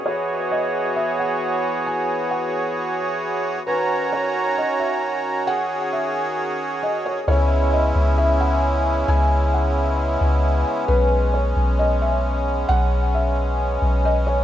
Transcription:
<<
  \new Staff \with { instrumentName = "Felt piano" } { \time 4/4 \key cis \dorian \tempo 4 = 133 cis''4 dis''4 e''8 fis''8 r4 | gis''4 fis''4 r2 | b'4 cis''4 dis''8 e''8 r4 | fis''4 e''4 r4 dis''8 cis''8 |
cis''4 dis''4 e''8 fis''8 r4 | gis''4 fis''4 r2 | b'4 cis''4 dis''8 e''8 r4 | fis''4 e''4 r4 dis''8 cis''8 | }
  \new Staff \with { instrumentName = "Accordion" } { \time 4/4 \key cis \dorian << { gis'1~ | gis'1 | ais''1 | gis'1 |
cis'1~ | cis'1~ | cis'1~ | cis'1 | } \\ { <b fis'>1~ | <b fis'>1 | <cis' fis'>1~ | <cis' fis'>1 |
<gis b>1~ | <gis b>1~ | <gis b>1~ | <gis b>1 | } >> }
  \new Staff \with { instrumentName = "Accordion" } { \time 4/4 \key cis \dorian <e cis''>1~ | <e cis''>1 | <dis cis''>1~ | <dis cis''>1 |
<cis e'>1~ | <cis e'>1 | r1 | r1 | }
  \new Staff \with { instrumentName = "808-style bass" } { \clef bass \time 4/4 \key cis \dorian r1 | r1 | r1 | r1 |
cis,4. cis,2~ cis,8 | cis,2~ cis,8 cis,4 r8 | b,,4. b,,2~ b,,8 | b,,2~ b,,8 b,,4. | }
>>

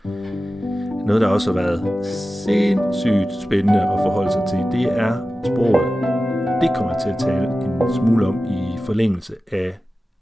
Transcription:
<<
  \new Staff \with { instrumentName = "Felt piano" } { \time 3/4 \key g \major \tempo 4 = 100 r2. | b'4 b'8 d''8 d''4 | fis''8 d''8 d''4 d''8. r16 | b'8 c''8 e''8. fis''16 e''8 e''8 |
d''4 c''4. r8 | }
  \new Staff \with { instrumentName = "Felt piano" } { \clef bass \time 3/4 \key g \major g,8 d8 b8 d'8 b8 d8 | g,8 d8 fis8 b4. | g,8 d8 fis8 b4. | c8 g8 b8 e'4. |
c8 g8 b,8 e'4. | }
>>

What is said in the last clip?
Noget, der også har været sindssygt spændende at forholde sig til, det er sproget. Og det kommer jeg til at tale en smule om i forlængelse af